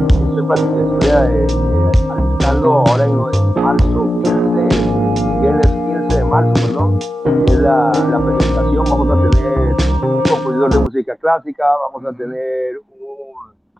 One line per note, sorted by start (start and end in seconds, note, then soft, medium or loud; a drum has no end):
0.00 0.50 D#3 medium
0.00 0.51 C4 medium
0.00 0.51 D4 medium
0.00 0.51 A#4 loud
0.00 3.75 C5 medium
0.00 3.75 A#5 medium
0.00 6.98 D6 medium
0.09 0.28 C2 loud
0.09 kick loud
0.09 closed hi-hat medium
0.54 3.50 D#3 medium
0.54 3.51 C4 medium
0.54 3.51 D4 medium
0.54 3.52 A#4 medium
0.54 closed hi-hat medium
0.80 0.97 A#1 soft
1.01 1.73 A#1 medium
1.01 snare loud
1.01 closed hi-hat medium
1.49 closed hi-hat medium
1.72 1.89 F2 loud
1.94 kick loud
1.94 closed hi-hat medium
2.18 2.35 C2 medium
2.40 2.59 C2 medium
2.40 snare medium
2.40 closed hi-hat medium
2.64 2.88 C3 loud
2.86 3.22 A#2 loud
2.86 snare loud
2.86 closed hi-hat medium
3.33 3.51 G2 medium
3.33 closed hi-hat medium
3.56 4.19 F3 medium
3.56 4.20 A#3 medium
3.56 4.20 D4 medium
3.56 4.20 G#4 medium
3.79 3.97 A#1 loud
3.79 6.99 A#4 medium
3.79 6.99 F5 medium
3.79 6.99 G#5 medium
3.79 kick loud
3.79 closed hi-hat medium
4.24 6.99 F3 medium
4.24 6.99 A#3 medium
4.24 7.00 D4 medium
4.24 7.00 G#4 medium
4.24 closed hi-hat medium
4.70 5.42 G#1 loud
4.70 snare loud
4.70 closed hi-hat medium
5.16 closed hi-hat medium
5.41 5.58 D2 loud
5.63 kick loud
5.63 closed hi-hat medium
6.09 6.28 A#1 medium
6.09 closed hi-hat medium
6.33 6.68 A#2 medium
6.55 snare loud
6.55 closed hi-hat medium
6.79 6.97 G2 medium
7.01 10.87 C5 medium
7.01 10.87 A#5 medium
7.01 10.87 D6 medium
7.01 closed hi-hat medium
7.25 7.43 C2 medium
7.25 7.89 D#3 medium
7.25 7.89 C4 medium
7.25 7.89 D4 medium
7.25 7.89 A#4 medium
7.48 7.66 C2 medium
7.48 kick loud
7.48 closed hi-hat medium
7.93 10.66 D#3 medium
7.93 10.66 C4 medium
7.93 10.67 D4 medium
7.93 10.68 A#4 loud
7.93 closed hi-hat medium
8.18 8.36 A#1 soft
8.40 9.12 A#1 medium
8.40 snare loud
8.40 closed hi-hat medium
8.86 closed hi-hat medium
9.10 9.27 F2 loud
9.32 kick loud
9.32 closed hi-hat medium
9.56 9.74 C2 medium
9.78 9.97 C2 medium
9.78 snare medium
9.78 closed hi-hat medium
10.03 10.20 C3 medium
10.25 snare loud
10.25 closed hi-hat medium
10.70 10.87 C2 medium
10.70 10.87 F3 medium
10.70 10.87 A#3 medium
10.70 10.87 D4 medium
10.70 10.87 G#4 medium
10.70 closed hi-hat medium